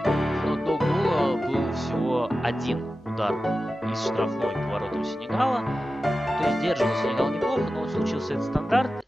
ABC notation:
X:1
M:4/4
L:1/8
Q:"Swing" 1/4=160
K:A
V:1 name="Honky-tonk piano"
[DAd]3 [Aa] [Bb] [Aa] [=F=f] [Ff] | [Ece]6- [Ece] z | z [FA] [cf] [ce]2 [Ac] [Ac] [Ad]- | [Ad]6- [Ad] z |
[d=f] [fa] [df] [ce] [Ad] [Ac] [Ad] [Ac] | [GB]6- [GB] z |]
V:2 name="Honky-tonk piano" clef=bass
[D,,,D,,]2 [F,A,D]2 [D,,,D,,]2 [=F,A,D]2 | [E,,,E,,]2 [E,A,C]2 [E,,,E,,]2 [E,G,B,]2 | A,,2 [E,A,C]2 A,,2 [=G,A,C]2 | D,,2 [F,A,D]2 A,,2 C,,2 |
D,,2 [=F,A,D]2 A,,2 [F,A,D]2 | [E,,G,]2 [F,,A,]2 [A,,C]2 [G,,B,]2 |]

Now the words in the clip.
Но до гола был всего один удар из штрафной поворотом Сенегала. То есть сдерживал Сенегал неплохо, но вот случился этот стандарт.